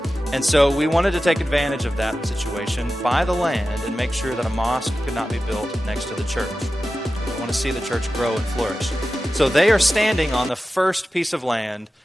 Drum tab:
HH |xxoxxxoxxxoxxxox|xxoxxxoxxxoxxxox|xxoxxxoxxxoxxxox|xxoxxxoxxxoxxxox|
SD |o---o---o---o---|o---o---o---o---|o---o---o---o---|o-o-o-o-o-o-o-o-|
CG |---o-----------o|---o--------o--o|---o-----------o|---o--------o--o|
BD |o---o---o---o---|o---o---o---o---|o---o---o---o---|o---o---o---o---|

HH |xxoxxxoxxxoxxxox|xxoxxxoxxxoxxxox|
SD |o-o-o-o-o-o-o-o-|oooooooooooooooo|
CG |---o-----------o|---o--------o--o|
BD |o---o---o---o---|o---o---o---o---|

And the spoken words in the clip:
And so we wanted to take advantage of that situation, buy the land, and make sure that a mosque could not be built next to the church, because we want to see the church grow and flourish. So they are standing on the first piece of land.